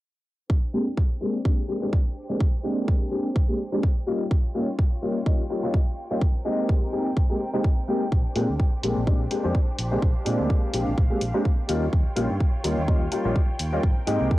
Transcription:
0.50 violin section D4 G4 C5 G5, kick
0.73 grand piano G#3 A#3 C4 D4 G4
0.97 kick
1.21 grand piano G#3 A#3 C4 D4 G4
1.45 grand piano G#3 A#3 D4 G4, kick
1.68 grand piano G#3 A#3 C4 D4 G4
1.81 grand piano G#3 A#3 C4 D4 G4
1.93 kick
2.29 grand piano G#3 A#3 C4 D4 G4
2.40 kick
2.63 grand piano G#3 A#3 C4 D4 G4
2.88 kick
3.11 grand piano G#3 A#3 C4 D4 G4
3.36 kick
3.48 grand piano G#3 A#3 C4 D4 G4
3.72 grand piano G#3 A#3 C4 D4 G4
3.83 kick
4.07 grand piano G3 A#3 C#4 D#4 F4, violin section F4 C#5 G5
4.31 kick
4.54 grand piano G3 A#3 C#4 D#4 F4
4.79 kick
5.02 grand piano G3 A#3 C#4 D#4 F4
5.26 grand piano G3 A#3 C#4 D#4 F4, kick
5.50 grand piano G3 A#3 C#4 D#4 F4
5.63 grand piano G3 A#3 C#4 D#4 F4
5.74 kick
6.11 grand piano G3 A#3 C#4 D#4 F4
6.21 violin section C4 A#4, kick
6.45 grand piano G#3 A#3 C4 D#4 G4
6.69 kick
6.92 grand piano G#3 A#3 C4 D#4 G4
7.17 kick
7.29 grand piano G#3 A#3 C4 D#4 G4
7.53 grand piano G#3 A#3 C4 D#4 G4
7.64 kick
7.88 grand piano G#3 A#3 C4 D#4 G4
8.12 fingered electric bass A#1, violin section D4 G4 C5, kick
8.35 fingered electric bass A#2, grand piano G#3 A#3 C4 D4 G4, open hi-hat
8.49 fingered electric bass D2
8.60 kick
8.83 fingered electric bass A#1, grand piano G#3 A#3 C4 D4 G4, open hi-hat
8.97 fingered electric bass A#1
9.06 grand piano G#3 A#3 C4 D4 G4, kick
9.30 grand piano G#3 A#3 C4 D4 G4, open hi-hat
9.44 fingered electric bass F2, grand piano G#3 A#3 C4 D4 G4
9.55 kick
9.79 fingered electric bass A#1, open hi-hat
9.91 grand piano G#3 A#3 C4 D4 G4
10.02 fingered electric bass A#1, violin section F5, kick
10.25 fingered electric bass A#2, grand piano G#3 A#3 C4 D4 G4, open hi-hat
10.39 fingered electric bass D2
10.50 kick
10.73 fingered electric bass A#1, grand piano G#3 A#3 C4 D4 G4, open hi-hat
10.87 fingered electric bass A#1
10.98 fingered electric bass A#1, kick
11.10 grand piano G#3 A#3 C4 D4 G4
11.21 fingered electric bass A#1, open hi-hat
11.34 grand piano G#3 A#3 C4 D4 G4
11.45 kick
11.68 fingered electric bass D#2, grand piano G3 A#3 C#4 D#4 F4, violin section F4 C#5 G5, open hi-hat
11.93 fingered electric bass D#2, kick
12.16 fingered electric bass A#1, grand piano G3 A#3 C#4 D#4 F4, open hi-hat
12.30 fingered electric bass G2
12.40 kick
12.64 fingered electric bass D#2, grand piano G3 A#3 C#4 D#4 F4, open hi-hat
12.78 fingered electric bass D#2
12.88 grand piano G3 A#3 C#4 D#4 F4, kick
13.12 grand piano G3 A#3 C#4 D#4 F4, open hi-hat
13.25 fingered electric bass A#1, grand piano G3 A#3 C#4 D#4 F4
13.36 kick
13.59 fingered electric bass D#2, open hi-hat
13.72 grand piano G3 A#3 C#4 D#4 F4
13.83 fingered electric bass G#1, violin section C4 A#4, kick
14.07 fingered electric bass G#2, grand piano G#3 A#3 C4 D#4 G4, open hi-hat
14.20 fingered electric bass C2
14.31 kick

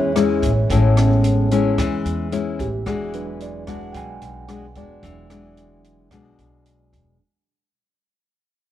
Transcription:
Already playing: upright bass E2, nylon-string guitar E3 G#3 C#4 E4, tine electric piano G#3 B3 C#4 E4 G#4 C#5
0.16 nylon-string guitar G#3 C#4 E4, cross-stick, closed hi-hat
0.42 upright bass A1, kick, closed hi-hat
0.70 upright bass A1, nylon-string guitar A2 G#3 C#4 E4, kick, closed hi-hat
0.97 tine electric piano G#3 B3 C#4, cross-stick, closed hi-hat
1.24 closed hi-hat
1.51 nylon-string guitar G#3 C#4 E4, closed hi-hat
1.78 upright bass E2, nylon-string guitar E3, kick, cross-stick, closed hi-hat
2.05 upright bass E2, closed hi-hat
2.32 nylon-string guitar G#3 C#4 E4, closed hi-hat
2.59 upright bass A1, tine electric piano G4, kick, closed hi-hat
2.86 upright bass E1, nylon-string guitar E3 G#3 D4 F#4, tine electric piano G#4, kick, cross-stick, closed hi-hat
3.14 tine electric piano F#3 G#3 D4 B4, closed hi-hat
3.40 tine electric piano D5, closed hi-hat
3.67 nylon-string guitar G#3 D4 F#4, tine electric piano F#5, kick, cross-stick, closed hi-hat
3.92 upright bass B1, nylon-string guitar B2, tine electric piano G5, kick, closed hi-hat
3.97 tine electric piano G#5
4.22 upright bass B1, closed hi-hat
4.48 nylon-string guitar G#3 D4 F#4, cross-stick, closed hi-hat
4.75 upright bass E1, nylon-string guitar G#3 D4 F#4, tine electric piano D5, kick, closed hi-hat
5.03 upright bass E1, nylon-string guitar E3, tine electric piano F#3 G#3 D4, kick, closed hi-hat
5.30 nylon-string guitar G#3 D4 F#4, cross-stick, closed hi-hat
5.57 closed hi-hat
5.84 closed hi-hat
6.11 upright bass B1, nylon-string guitar B2 G#3 D4 F#4, kick, cross-stick, closed hi-hat
6.39 upright bass B1, closed hi-hat
6.66 closed hi-hat
6.93 upright bass E1, kick, closed hi-hat

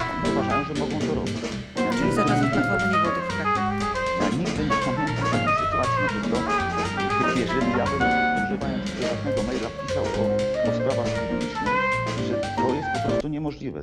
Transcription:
0.00 upright bass C3, trumpet E4
0.22 upright bass G2, grand piano G3 A#3 C4 E4 G4, kick, hi-hat pedal, ride
0.40 trumpet G4
0.49 upright bass F2, trumpet G#4, kick, ride
0.74 upright bass D#2, grand piano G#3 A#3 C4 D#4 G4, kick, hi-hat pedal, ride
0.83 upright bass C2
0.90 upright bass G#1, ride
1.00 upright bass C2, grand piano G#3 A#3 C4 D#4 G4, kick, snare, ride
1.15 kick
1.26 upright bass G#1, kick, hi-hat pedal, ride
1.34 snare
1.42 snare
1.51 upright bass C2, kick, ride
1.65 muted upright bass stroke
1.75 upright bass D#2, grand piano F#3 A#3 C4 D#4 F#4, trumpet C5, kick, hi-hat pedal, ride
1.91 trumpet A#4, ride
2.01 upright bass B1, grand piano A#3 C4 D4 E4 G4, trumpet B4, kick
2.16 grand piano A3 B3 C#4 D#4 F#4, trumpet D#5
2.27 upright bass B2, trumpet F#5, kick, hi-hat pedal, ride
2.42 trumpet E5, ride
2.51 upright bass A#2, grand piano G#3 C4 C#4 D#4 F4, trumpet F5, kick, ride
2.78 upright bass G#2, kick, hi-hat pedal, ride
2.93 trumpet D#5, ride
3.03 upright bass F2, grand piano G#3 C4 C#4 D#4 F4, trumpet C#5, kick, ride
3.20 trumpet C5
3.29 upright bass G2, trumpet A#4, kick, hi-hat pedal, ride
3.45 trumpet G#4
3.54 upright bass G#2, trumpet F#4, kick, ride
3.71 trumpet G4
3.80 upright bass F#2, trumpet G#4, kick, hi-hat pedal, ride
3.95 trumpet C5, ride
4.05 upright bass F2, kick, ride
4.19 grand piano F#3 A#3 C4 D#4 F4, snare
4.29 upright bass D#2, hi-hat pedal
4.45 snare
4.55 upright bass C#2, kick, crash
4.70 trumpet C#5, snare
4.81 upright bass C2, trumpet C5, kick, hi-hat pedal, ride
4.96 trumpet A4
5.06 upright bass A#1, trumpet A#4, kick, ride
5.15 snare
5.22 trumpet C#5, snare
5.31 upright bass G#1, grand piano F3 A#3 C#4 D#4 G#4, trumpet F5, kick, hi-hat pedal, ride
5.46 trumpet D#5, ride
5.57 upright bass F#1, trumpet E5, kick, ride
5.71 trumpet D#5
5.82 upright bass A#1, trumpet C#5, kick, hi-hat pedal, ride
5.97 trumpet C5
6.08 upright bass C#2, trumpet A#4, kick, ride
6.22 grand piano E3 A#3 C#4 D#4 G#4, trumpet C#4, ride
6.32 upright bass D#2, trumpet E4, kick, hi-hat pedal, ride
6.47 trumpet G#4, snare
6.58 upright bass F2, trumpet G4, kick, ride
6.68 trumpet G#4, snare
6.77 snare
6.83 upright bass G2, trumpet A#4, kick, hi-hat pedal, ride
6.97 trumpet G4, ride
7.09 upright bass G#2, trumpet G#4, kick, ride
7.19 snare
7.23 grand piano F3 G#3 C4 D#4 G4, trumpet D#4, muted upright bass stroke, snare
7.35 upright bass F2, kick, hi-hat pedal, ride
7.48 trumpet E4, muted upright bass stroke, ride
7.59 upright bass G2, grand piano G3 A#3 C#4 F4 G4, trumpet F4, kick, ride
7.75 trumpet A#4
7.85 upright bass F2, trumpet C#5, kick, hi-hat pedal, ride
7.99 grand piano G3 A#3 C4 D#4 F#4, trumpet F#5, kick, ride
8.10 upright bass D#2, kick, ride
8.35 upright bass D2, hi-hat pedal, high tom
8.50 high tom
8.60 upright bass C#2, grand piano F3 C4 C#4 D#4 G#4, kick, crash
8.86 upright bass D#2, kick, hi-hat pedal, ride
8.95 snare
9.01 soprano saxophone D#5, snare, ride
9.12 upright bass G#1, soprano saxophone C#5, kick
9.27 soprano saxophone C5
9.37 upright bass C2, soprano saxophone C#5, kick, hi-hat pedal, ride
9.46 snare
9.52 snare, ride
9.62 upright bass D#2, kick, ride
9.79 soprano saxophone C#5
9.88 upright bass F#2, soprano saxophone C5, kick, hi-hat pedal, ride
10.03 soprano saxophone A#4, snare
10.13 upright bass G#2, soprano saxophone C5, kick, ride
10.27 grand piano G#3 C4 D#4 F#4 A#4
10.38 upright bass C3, kick, hi-hat pedal, ride
10.54 soprano saxophone D#5, ride
10.63 upright bass A#2, grand piano A#3 C4 D4 F4 A4, soprano saxophone D5, kick, ride
10.79 soprano saxophone C5
10.89 upright bass A2, soprano saxophone D5, kick, hi-hat pedal, ride
11.04 snare
11.15 upright bass F2, trumpet A#4, kick, ride
11.29 grand piano A#3 C4 D4 F4 C5
11.40 upright bass D2, kick, hi-hat pedal, ride
11.55 trumpet A4, ride
11.66 upright bass C2, trumpet C5, kick, ride
11.91 upright bass A#1, kick, hi-hat pedal, ride
12.06 snare, ride
12.16 upright bass G#1, grand piano A#3 C4 D4 E4 G4, kick, ride
12.33 soprano saxophone D5
12.42 upright bass G1, soprano saxophone G5, kick, hi-hat pedal, ride
12.57 grand piano A3 C4 E4 F4 G4, soprano saxophone A#5, ride
12.68 upright bass F1, soprano saxophone A5, kick, ride
12.82 soprano saxophone G5
12.94 upright bass A1, soprano saxophone F5, kick, hi-hat pedal, ride
13.07 grand piano A3 C4 E4 F4 G4, soprano saxophone D5, ride

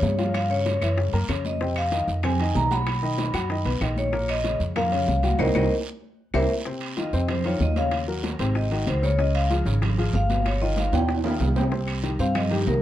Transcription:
Already playing: grand piano C#3 C#4 C#5, vibraphone C#5
0.02 upright bass G2, high bongo, low bongo, high conga, low timbale, short guiro
0.18 grand piano F3 F4 F5, high bongo, high conga, high timbale, short guiro
0.34 vibraphone F5, high bongo, high conga, high timbale, long guiro, claves
0.50 grand piano C#3 C#4 C#5, vibraphone C#5, high conga
0.66 high bongo, high conga, high timbale, short guiro
0.81 upright bass F#2, grand piano E3 E4 E5, high bongo, high conga, high timbale, short guiro, claves
0.97 grand piano C#3 C#4 C#5, high bongo, high conga, long guiro
1.13 upright bass F#2, grand piano A#3 A#4 A#5, high bongo, high conga, high timbale
1.28 upright bass F2, grand piano C#3 C#4 C#5, high bongo, low bongo, high conga, high timbale, short guiro, claves
1.45 vibraphone D#5, high bongo, high conga, short guiro
1.61 grand piano C3 C4 C5, high bongo, high conga, long guiro
1.76 vibraphone F5, high conga, high timbale, claves
1.92 grand piano D#3 D#4 D#5, high bongo, high conga, high timbale, short guiro
2.08 upright bass F2, high bongo, high conga, short guiro
2.23 grand piano C3 C4 C5, vibraphone G#5, high bongo, high conga, low conga, high timbale, long guiro, claves
2.39 grand piano D#3 D#4 D#5, high bongo, high conga, high timbale
2.55 upright bass B1, vibraphone A#5, high bongo, low bongo, high conga, low timbale, short guiro
2.71 grand piano F#3 F#4 F#5, vibraphone B5, high bongo, high conga, high timbale, short guiro
2.87 high bongo, high conga, high timbale, long guiro, claves
3.02 grand piano D#3 D#4 D#5, high conga
3.18 high bongo, high conga, high timbale, short guiro
3.34 upright bass F#2, grand piano F#3 F#4 F#5, high bongo, high conga, high timbale, short guiro, claves
3.50 grand piano D#3 D#4 D#5, high bongo, high conga, long guiro
3.65 upright bass B1, grand piano B3 B4 B5, high bongo, high conga, high timbale
3.81 upright bass A#1, grand piano D#3 D#4 D#5, high bongo, low bongo, high timbale, short guiro, claves
3.96 vibraphone C#5, high bongo, high conga, short guiro
4.12 grand piano A#2 A#3 A#4, high bongo, high conga, long guiro
4.28 vibraphone D#5, high conga, high timbale, claves
4.44 grand piano C#3 C#4 C#5, high bongo, high conga, high timbale, short guiro
4.60 upright bass F2, high bongo, high conga, short guiro
4.76 grand piano A#2 A#3 A#4, vibraphone F5, high bongo, high conga, low conga, high timbale, long guiro, claves
4.92 grand piano C#3 C#4 C#5, high bongo, high conga, low conga, high timbale
5.07 upright bass C2, high bongo, low bongo, high conga, short guiro
5.23 grand piano F#3 F#4 F#5, high bongo, high conga, high timbale, short guiro
5.39 upright bass C2, grand piano C4 D#4 F#4, vibraphone A#4 C5 D#5, high bongo, high conga, high timbale, long guiro, claves
5.54 upright bass C2, grand piano C4 D#4 F#4, vibraphone A#4 C5 D#5, high bongo, high conga, high timbale, long guiro, claves
6.34 upright bass C2, grand piano C4 E4 G4, vibraphone A#4 C5 E5, high bongo, high conga, high timbale, long guiro, claves
6.65 grand piano C3 C4 C5, high bongo, long guiro
6.81 high conga, high timbale
6.97 grand piano D#3 D#4 F4, vibraphone D#5, high bongo, high conga, high timbale, short guiro
7.13 upright bass F2, grand piano C3 C4 C5, high bongo, high conga, short guiro
7.28 vibraphone C5, high bongo, high conga, low conga, high timbale, long guiro
7.44 grand piano D#3 D#4 F4, vibraphone C#5, high bongo, high conga, low conga, high timbale
7.60 upright bass D#2, vibraphone D#5, high bongo, low bongo, high conga, short guiro
7.76 grand piano C#3 C#4 C#5, vibraphone F5, high bongo, high conga, high timbale, short guiro
7.91 high bongo, high conga, high timbale, long guiro
8.08 grand piano F#3 F#4 A#4
8.23 high bongo, high conga, high timbale, short guiro
8.39 upright bass G#1, grand piano C3 C4 C5, high bongo, high conga, high timbale, short guiro
8.55 vibraphone D#5, high bongo, high conga, long guiro
8.71 grand piano D#3 D#4 F#4, high bongo, high conga, high timbale
8.87 upright bass C#2, vibraphone C5, high bongo, low bongo, high timbale, short guiro
9.02 grand piano C#3 C#4 C#5, vibraphone C#5, high bongo, high conga, short guiro
9.18 grand piano C#3 C#4 C#5, vibraphone D#5, high bongo, high conga, long guiro
9.35 vibraphone F5, high conga, high timbale
9.50 grand piano F3 F4 G#4, high bongo, high conga, high timbale, short guiro
9.65 upright bass G#1, grand piano C#3 C#4 C#5, high bongo, high conga, short guiro
9.82 high bongo, high conga, low conga, high timbale, long guiro
9.98 grand piano F3 F4 G#4, high bongo, high conga, high timbale
10.13 upright bass G1, vibraphone F5, high bongo, low bongo, high conga, short guiro
10.29 grand piano B2 B3 B4, high bongo, high conga, high timbale, short guiro
10.46 vibraphone C#5, high bongo, high conga, high timbale, long guiro
10.61 grand piano D#3 D#4 F4, vibraphone D#5, high conga
10.76 vibraphone F5, high bongo, high conga, high timbale, short guiro
10.92 upright bass D#2, grand piano B2 B3 B4, vibraphone G5, high bongo, high conga, high timbale, short guiro
11.09 high bongo, high conga, high timbale, long guiro
11.24 grand piano D#3 D#4 F4, high bongo, high conga, low timbale
11.40 upright bass C2, high bongo, low bongo, low timbale, short guiro
11.56 grand piano C3 C4 C5, high bongo, high conga, low timbale, short guiro
11.71 grand piano C3 C4 C5, high bongo, high conga, long guiro
11.87 high conga, high timbale, claves
12.03 grand piano D#3 D#4 G4, high bongo, high conga, high timbale, short guiro
12.19 upright bass G2, grand piano C3 C4 C5, vibraphone F5, high bongo, high conga, short guiro
12.35 vibraphone D#5, high bongo, high conga, low conga, high timbale, long guiro, claves
12.50 grand piano D#3 D#4 G4, vibraphone G4, high bongo, high conga, low conga, high timbale
12.66 upright bass C2, vibraphone A#4, high bongo, low bongo, high conga, low timbale, short guiro

